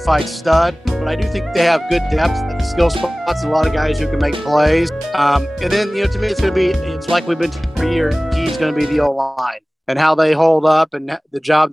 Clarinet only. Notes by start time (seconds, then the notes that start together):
Already playing: B4
0.91 C#5
1.12 D#5
1.47 F5
1.81 F#5
2.16 F5
2.28 G5
2.49 F5
2.83 E5
2.96 G5
3.18 F5
3.31 E5
3.87 D#5
4.00 C#5
4.21 B4
4.35 A4
4.56 B4
4.91 C#5
5.04 D#5
5.25 C#5
5.59 B4
5.72 A4
5.94 B4
6.28 C#5
7.79 B4
8.01 D5
8.14 E5
8.48 C5
8.70 B4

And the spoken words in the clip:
fide stud, but I do think they have good depth at the skill spots. A lot of guys who can make plays. Um, and then you know to me it's going to be it's like we've been for years. He's going to be the O line and how they hold up and the job